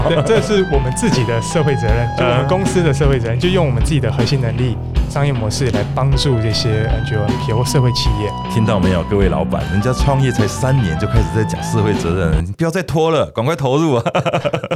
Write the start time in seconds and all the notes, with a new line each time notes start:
Already playing: A1 A2 E3
0.00 B4
0.19 E5
0.35 A1 A2 F#3, open hi-hat
0.57 G5
0.74 A1 A2 F#3 A5, kick
1.11 A1 A2 G3 B5, snare, open hi-hat
1.51 A2 E3 G#5
1.88 E1 E2 B2, kick, open hi-hat
2.27 E1 E2 B2
2.65 E1 E2 C#3, snare, open hi-hat
3.04 E1 E2 B2, kick
3.42 E1 E2 C#3, open hi-hat
3.81 E2 C#3, kick
4.19 B1 E2 D3, snare, open hi-hat
4.57 E1 E2 B2
4.96 E1 E2 B2, kick, open hi-hat
5.35 E1 E2 B2
5.55 snare
5.73 E1 E2 C#3, snare, open hi-hat
6.12 E1 E2 B2 B4, kick
6.33 E5
6.50 E1 E2 C#3, open hi-hat
6.72 G5
6.89 E1 E2 C#3 G5, kick
7.27 C#2 E2 D3 B5, snare, open hi-hat
7.66 E2 B2
7.71 B5
8.05 B1 B2 F#3, kick, open hi-hat
8.44 B1 B2 F#3
8.64 snare
8.82 B1 B2 G#3, snare, open hi-hat
9.22 B1 B2 F#3, kick
9.60 B1 B2 G#3 G5, open hi-hat
9.83 D5
9.99 B2 G#3 A5, kick
10.21 G5
10.38 F#1 B2 A3 D5, snare, open hi-hat
10.59 A5
10.78 B1 B2 F#3 G5
10.98 E5
11.16 A1 A2 E3 A5, kick, open hi-hat
11.55 A1 A2 E3 A5
11.75 snare
11.94 A1 A2 F#3, snare, open hi-hat
12.33 A1 A2 E3, kick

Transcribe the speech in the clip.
对，这是我们自己的社会责任，就我们公司的社会责任，就用我们自己的核心能力。商业模式来帮助这些 NGO、NPO 社会企业，听到没有，各位老板，人家创业才三年就开始在讲社会责任，你不要再拖了，赶快投入啊！